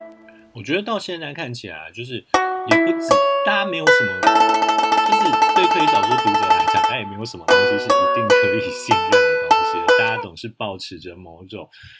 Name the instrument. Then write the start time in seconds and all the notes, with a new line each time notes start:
pipa
Already playing: A2
2.34 F#4
2.71 E4
3.11 C#5
3.87 B4
4.23 A2 A4
4.35 A4
4.40 A4
4.49 A4
4.54 A4
4.62 A4
4.69 A4
4.78 A4
4.83 A4
4.92 A4
4.97 A4
5.06 A4
5.12 A4
5.21 A4
5.25 A4
5.33 A4
5.42 A4
5.49 A4
5.56 A4
5.63 A4
5.71 A4
5.80 A4
5.87 A4
5.95 A4
6.03 A4
6.11 A4
6.18 A4
6.27 A4
6.34 A4
6.43 A4
6.50 A4
6.60 A4
6.68 A4
6.77 A4
6.84 A4
7.48 B2 B4
7.90 C#5
8.30 B4
8.91 A4
9.12 B4
9.51 A4
9.88 B4